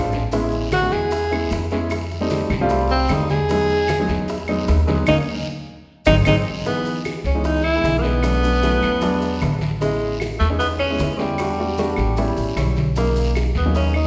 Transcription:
Already playing: upright bass A1, grand piano G#3 C4 D4 F4
0.12 high bongo, low conga, short guiro, maracas
0.32 grand piano G#3 B3 C#4 E4, high bongo, high conga, long guiro, maracas
0.52 high conga, maracas
0.72 tenor saxophone F#4, high bongo, high conga, short guiro, claves, maracas
0.82 grand piano G#3 B3 C#4 E4
0.91 upright bass E2, tenor saxophone G#4, high bongo, high conga, short guiro, maracas
1.11 high bongo, high conga, long guiro, maracas
1.31 grand piano G#3 B3 C#4 E4, high bongo, high conga, claves, maracas
1.51 upright bass F2, high bongo, low bongo, high conga, short guiro, maracas
1.70 grand piano G#3 B3 C#4 E4, high bongo, short guiro, maracas
1.90 high bongo, high conga, long guiro, claves, maracas
2.11 high bongo, high conga, maracas
2.20 grand piano G3 A3 C4 D#4
2.30 high bongo, high conga, short guiro, maracas
2.50 upright bass C2, high conga, low conga, short guiro, claves, maracas
2.61 grand piano G3 A3 C4 F4
2.69 high bongo, long guiro, maracas
2.89 tenor saxophone C4, high bongo, high conga, maracas
3.09 upright bass E2, grand piano G3 A3 C4 D#4, high bongo, low bongo, high conga, short guiro, claves, maracas
3.13 tenor saxophone D#4
3.29 tenor saxophone G#4, high bongo, high conga, short guiro, maracas
3.49 grand piano F#3 G#3 B3 D#4, high bongo, high conga, long guiro, maracas
3.69 high conga, maracas
3.88 high bongo, high conga, short guiro, claves, maracas
4.00 grand piano F#3 G#3 B3 D#4
4.08 upright bass E2, high bongo, high conga, short guiro, maracas
4.28 high bongo, high conga, long guiro, maracas
4.47 grand piano F#3 G#3 B3 D#4, high bongo, high conga, claves, maracas
4.67 upright bass D#2, high bongo, low bongo, high conga, short guiro, maracas
4.87 grand piano F#3 G#3 B3 D#4, high bongo, high conga, short guiro, maracas
5.06 upright bass D#2, grand piano A#3 C#4 D#4, tenor saxophone D#4, low bongo, high conga, long guiro, claves, maracas
6.05 upright bass G#1, grand piano F#3 G#3 C4, tenor saxophone D#4, low bongo, high conga, long guiro, claves, maracas
6.25 upright bass G#1, grand piano F#3 G#3 C4, tenor saxophone D#4, low bongo, high conga, long guiro, claves, maracas
6.65 grand piano E3 G#3 B3 D#4, tenor saxophone B3, high bongo, high conga, long guiro, maracas
6.85 high conga, maracas
7.05 high bongo, high conga, short guiro, claves, maracas
7.24 upright bass C#2, tenor saxophone C#4, high conga, short guiro, maracas
7.35 grand piano E3 G#3 B3 D#4
7.44 tenor saxophone D#4, high bongo, high conga, long guiro, maracas
7.64 tenor saxophone E4, high conga, claves
7.75 grand piano E3 G#3 B3 E4
7.83 upright bass B1, high bongo, low bongo, high conga, short guiro, maracas
7.98 tenor saxophone A#3
8.02 grand piano E3 G#3 B3 D#4, tenor saxophone B3, short guiro, maracas
8.23 grand piano F#3 A3 C#4 D4, high bongo, high conga, long guiro, claves, maracas
8.43 grand piano F#3 A3 C#4 D4, high bongo, high conga, maracas
8.63 grand piano F#3 A3 C#4 E4, high bongo, high conga, short guiro, maracas
8.82 upright bass E2, short guiro, claves, maracas
9.01 grand piano F#3 G#3 B3 D4, high bongo, high conga, long guiro, maracas
9.22 high bongo, high conga, maracas
9.41 upright bass A1, high bongo, low bongo, high conga, short guiro, claves, maracas
9.61 high bongo, high conga, short guiro, maracas
9.81 grand piano G#3 B3 C#4 E4, tenor saxophone G#3, high bongo, high conga, long guiro, maracas
10.20 high bongo, high conga, short guiro, claves, maracas
10.39 upright bass E2, tenor saxophone A3, high conga, short guiro, maracas
10.50 grand piano G#3 B3 C#4 D#4
10.59 tenor saxophone B3, high bongo, high conga, long guiro, maracas
10.79 tenor saxophone C#4, high conga, claves
10.90 grand piano G#3 B3 C#4 E4
10.99 upright bass E2, high bongo, low bongo, high conga, short guiro, maracas
11.19 tenor saxophone G3, grand piano G#3 B3 C#4 E4, short guiro, maracas
11.38 grand piano G3 B3 D4 F#4, high bongo, long guiro, claves, maracas
11.60 grand piano G3 B3 D4 F#4, high bongo
11.78 grand piano G3 B3 D4 F#4, high bongo, high conga, short guiro, maracas
11.96 upright bass A1, short guiro, claves, maracas
12.17 grand piano G3 B3 C#4 E4, high bongo, high conga, long guiro, maracas
12.36 upright bass A1, high bongo, high conga, maracas
12.56 upright bass B1, grand piano C#5, high bongo, low bongo, high conga, short guiro, claves, maracas
12.76 high bongo, high conga, short guiro, maracas
12.96 grand piano F#3 A#3 C#4 D#4, tenor saxophone A#3, high bongo, high conga, long guiro, maracas
13.16 high conga, maracas
13.35 high bongo, high conga, short guiro, claves, maracas
13.55 upright bass D#2, tenor saxophone B3, high conga, short guiro, maracas
13.66 grand piano F#3 A#3 C#4 D#4
13.75 tenor saxophone C#4, high bongo, long guiro, maracas
13.94 tenor saxophone D#4, claves

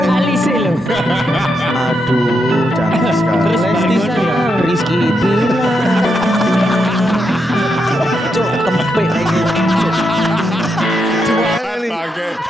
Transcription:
Already playing: tonewheel organ D4
0.03 overdriven electric guitar B2 F#3
0.23 overdriven electric guitar B2 F#3
0.43 overdriven electric guitar B2 G#3
0.65 overdriven electric guitar E2 B2
0.86 overdriven electric guitar E2 B2, tonewheel organ B4
1.06 overdriven electric guitar E2 B2
1.27 overdriven electric guitar E2 C#3, tonewheel organ D5
1.48 overdriven electric guitar E2 B2
1.68 overdriven electric guitar E2 B2, tonewheel organ B4
1.88 overdriven electric guitar E2 B2
2.09 overdriven electric guitar E2 C#3
2.29 overdriven electric guitar A2 E3
2.51 overdriven electric guitar A2 E3, tonewheel organ A4
2.72 overdriven electric guitar A2 E3, tonewheel organ E4
2.91 overdriven electric guitar A2 F#3
3.12 overdriven electric guitar A2 E3
3.33 overdriven electric guitar A2 E3
3.54 overdriven electric guitar A2 E3
3.75 overdriven electric guitar A2 F#3
3.96 overdriven electric guitar A2 E3
4.16 overdriven electric guitar E2 B2, tonewheel organ G4
4.37 overdriven electric guitar E2 B2
4.48 tonewheel organ A4
4.58 overdriven electric guitar E2 C#3
4.79 overdriven electric guitar E2 B2, tonewheel organ B4
5.01 overdriven electric guitar E2 B2, tonewheel organ B4
5.21 overdriven electric guitar E2 B2, tonewheel organ A4
5.41 overdriven electric guitar E2 C#3
5.63 overdriven electric guitar E2 B2, tonewheel organ B4
5.83 overdriven electric guitar B2 F#3, tonewheel organ B4
6.04 overdriven electric guitar B2 F#3, tonewheel organ D5
6.26 overdriven electric guitar B2 G#3, tonewheel organ D5
6.47 overdriven electric guitar B2 F#3
6.67 overdriven electric guitar B2 F#3
6.87 overdriven electric guitar B2 F#3
7.08 overdriven electric guitar B2 G#3
7.29 overdriven electric guitar E2 B2
7.50 overdriven electric guitar E2 B2, tonewheel organ G4
7.71 overdriven electric guitar E2 B2
7.91 overdriven electric guitar E2 C#3, tonewheel organ A4
8.12 overdriven electric guitar E2 B2, tonewheel organ B4
8.32 overdriven electric guitar E2 B2, tonewheel organ A4
8.53 overdriven electric guitar E2 B2
8.65 tonewheel organ B4
8.74 overdriven electric guitar E2 C#3
8.95 overdriven electric guitar A2 E3, tonewheel organ A4
9.15 overdriven electric guitar A2 E3, tonewheel organ E4
9.35 overdriven electric guitar A2 E3
9.56 overdriven electric guitar A2 F#3
9.78 overdriven electric guitar A2 E3
9.98 overdriven electric guitar A2 E3
10.18 overdriven electric guitar A2 E3
10.40 overdriven electric guitar A2 F#3
10.60 overdriven electric guitar A2 E3
10.81 overdriven electric guitar A2 E3 A3
11.22 tonewheel organ C#5
11.43 overdriven electric guitar A2 E3 A3

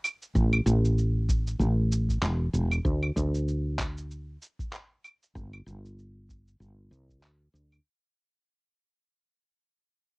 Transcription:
0.04 cabasa, claves
0.22 cabasa
0.35 fretless electric bass A1, kick, cabasa
0.53 claves
0.66 fretless electric bass A1, cabasa
0.85 cabasa
0.98 cabasa
1.29 kick, cabasa
1.47 cabasa
1.59 fretless electric bass A1, cabasa
1.92 cabasa
2.09 kick, cabasa
2.22 fretless electric bass E1, clap, cabasa
2.54 fretless electric bass E1, cabasa
2.72 cabasa, claves
2.85 fretless electric bass D2, kick, cabasa
3.03 claves
3.16 fretless electric bass D2, kick, cabasa
3.35 cabasa
3.48 cabasa
3.79 kick, clap, cabasa
3.98 cabasa
4.11 cabasa
4.42 cabasa
4.59 kick, cabasa
4.73 clap, cabasa
5.04 cabasa, claves
5.23 cabasa
5.35 fretless electric bass G1, kick, cabasa
5.53 claves
5.66 fretless electric bass G1, cabasa
5.85 cabasa
5.99 cabasa
6.29 kick, cabasa
6.48 cabasa
6.60 fretless electric bass G1, cabasa
6.91 fretless electric bass C2, cabasa
7.10 kick, cabasa
7.23 fretless electric bass D2, clap, cabasa
7.54 fretless electric bass D2, cabasa
7.72 cabasa, claves

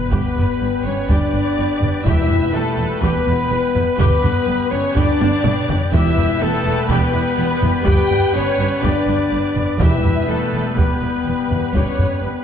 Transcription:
Already playing: trombone section G3 B3, french horn section B3, woodwind section B3 G4 B4 G5, violin section B4, flute B4, trumpet B4, viola section B4
0.11 double bass section G1, cello section G2, french horn section B3, viola section G4, violin section B4, flute B4, taiko
0.36 double bass section G1, cello section G2, viola section D4, taiko low
0.60 double bass section G1, cello section G2, viola section B3
0.84 double bass section G1, cello section G2, french horn section C#4, viola section D4, violin section C#5, flute C#5
1.09 double bass section G1, cello section G2, french horn section D4, viola section G4, flute D5, violin section D5, taiko
1.32 double bass section G1, cello section G2, viola section D4
1.57 double bass section G1, cello section G2, viola section B3
1.81 double bass section G1, cello section G2, viola section D4, taiko low
2.03 double bass section E1, cello section E2, timpani E2, french horn section E4, viola section G4 B4, trumpet B4, violin section E5, flute E5, taiko
2.29 double bass section E1, cello section E2, viola section E4, taiko low
2.53 double bass section E1, cello section E2, french horn section A3, viola section B3, violin section A4, flute A4
2.77 double bass section E1, cello section E2, viola section E4
3.01 double bass section E1, cello section E2, french horn section B3, viola section G4, flute B4, violin section B4, taiko
3.25 double bass section E1, cello section E2, viola section E4
3.50 double bass section E1, cello section E2, viola section B3
3.74 double bass section E1, cello section E2, viola section E4, taiko low
3.98 double bass section G1, cello section G2, french horn section B3, woodwind section B3 G4 B4 G5, viola section G4, flute B4, violin section B4, taiko
4.23 double bass section G1, cello section G2, viola section D4, taiko low
4.47 double bass section G1, cello section G2, viola section B3
4.71 double bass section G1, cello section G2, french horn section C#4, viola section D4, flute C#5, violin section C#5
4.94 double bass section G1, cello section G2, french horn section D4, viola section G4, violin section D5, flute D5, taiko
5.19 double bass section G1, cello section G2, viola section D4, taiko high
5.44 double bass section G1, cello section G2, viola section B3, taiko low-mid
5.68 double bass section G1, cello section G2, viola section D4, taiko low
5.93 double bass section E1, timpani E2, cello section E2, french horn section E4, viola section G4 B4, trumpet B4, violin section E5, flute E5, taiko
6.17 double bass section E1, cello section E2, viola section E4, taiko low
6.41 double bass section E1, cello section E2, french horn section A3, viola section B3, flute A4, violin section A4
6.65 double bass section E1, cello section E2, viola section E4
6.88 double bass section E1, cello section E2, french horn section B3, viola section G4, violin section B4, flute B4, taiko
7.12 double bass section E1, cello section E2, viola section E4
7.37 double bass section E1, cello section E2, viola section B3
7.60 double bass section E1, cello section E2, viola section E4, taiko low
7.84 double bass section G1, cello section G2, french horn section G4, viola section G4, flute G5, violin section G5, taiko
7.88 violin section G5
8.09 double bass section G1, cello section G2, viola section D4, taiko low
8.34 double bass section G1, cello section G2, viola section B3, french horn section C#4, violin section C#5, flute C#5
8.58 double bass section G1, cello section G2, viola section D4
8.80 double bass section G1, cello section G2, french horn section D4, viola section G4, violin section D5, flute D5, taiko
9.07 double bass section G1, cello section G2, viola section D4
9.31 double bass section G1, cello section G2, viola section B3
9.55 double bass section G1, cello section G2, viola section D4, taiko low
9.79 double bass section E1, timpani E2, cello section E2, trombone section G3 B3, woodwind section B3 G4 B4 G5, french horn section E4, viola section G4 B4, trumpet B4, violin section E5, flute E5, taiko
10.03 double bass section E1, cello section E2, viola section E4, taiko low
10.27 double bass section E1, cello section E2, french horn section A3, viola section B3, violin section A4, flute A4
10.52 double bass section E1, cello section E2, viola section E4
10.76 double bass section E1, cello section E2, french horn section B3, viola section G4, violin section B4, flute B4, taiko
11.01 double bass section E1, cello section E2, viola section E4
11.25 double bass section E1, cello section E2, viola section B3
11.49 double bass section E1, cello section E2, viola section E4, taiko low
11.73 double bass section G1, cello section G2, french horn section C#4, viola section G4, flute C#5, violin section C#5, taiko
11.98 double bass section G1, cello section G2, viola section D4, taiko low
12.22 double bass section G1, cello section G2, french horn section B3, viola section B3, flute B4, violin section B4

